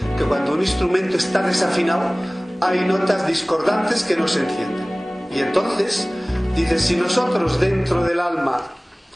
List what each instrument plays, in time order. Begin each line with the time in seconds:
0.01 analog synth bass A1, string section F#3 A3 B3 D4 F#4
0.67 analog synth bass B1, string section F#3 A3 B3 D4 F#4
0.99 string section F#3 A3 B3 D4 F#4
2.64 string section F#3 A3 B3 D4 F#4
3.62 string section F#3 A3 B3 D4 F#4
4.15 string section F#3 A3 B3 D4 F#4
4.28 string section F#3 A3 B3 D4 F#4
5.29 string section F#3 A3 B3 D4 F#4
5.95 string section F#3 A3 B3 D4 F#4
6.27 analog synth bass B1, string section F#3 A3 B3 D4 F#4
6.80 analog synth bass A1
7.46 analog synth bass B1
7.92 string section F#3 A3 B3 D4 F#4